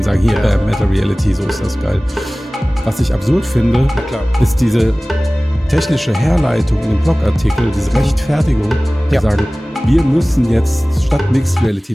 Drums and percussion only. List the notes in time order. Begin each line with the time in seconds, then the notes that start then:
0.14 kick
0.28 low woodblock, shaker
0.36 cross-stick
0.51 shaker
0.73 low woodblock, shaker
0.82 kick
0.96 shaker
1.18 kick, shaker
1.41 shaker
1.49 cross-stick
1.64 shaker
1.94 kick
2.09 shaker
2.17 cross-stick
2.31 shaker
2.54 low woodblock, shaker
2.62 kick
2.77 low woodblock, shaker
2.99 kick, shaker
3.21 shaker
3.44 shaker
3.74 kick, low woodblock
3.89 low woodblock, shaker
3.97 cross-stick
4.12 shaker
4.34 low woodblock, shaker
4.42 kick
4.57 shaker
4.80 kick, shaker
5.02 shaker
5.10 cross-stick
5.24 shaker
5.55 kick
5.70 shaker
5.78 cross-stick
5.92 shaker
6.15 low woodblock, shaker
6.23 kick
6.37 low woodblock, shaker
6.60 kick, shaker
6.82 shaker
7.05 shaker
7.36 kick
7.50 low woodblock, shaker
7.58 cross-stick
7.73 shaker
7.95 low woodblock, shaker
8.03 kick
8.18 shaker
8.40 kick, shaker
8.63 shaker
8.71 cross-stick
8.85 shaker
9.16 kick
9.30 shaker
9.38 cross-stick
9.53 shaker
9.76 low woodblock, shaker
9.84 kick
9.98 low woodblock, shaker
10.21 kick, shaker
10.44 shaker
10.66 shaker
10.97 kick
11.11 low woodblock, shaker
11.19 cross-stick
11.34 shaker
11.56 low woodblock, shaker
11.65 kick